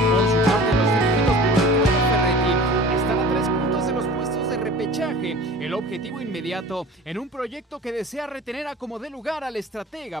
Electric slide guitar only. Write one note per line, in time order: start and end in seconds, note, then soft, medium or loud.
0.47 0.59 G#4 medium
0.61 0.73 F#4 medium
0.73 0.86 C#4 medium
0.87 1.00 G#4 medium
1.01 1.14 F#4 medium
1.16 1.29 C#4 medium
1.28 1.41 G#4 medium
1.44 1.57 F#4 medium
1.57 1.84 C#4 medium
1.87 6.70 F#4 medium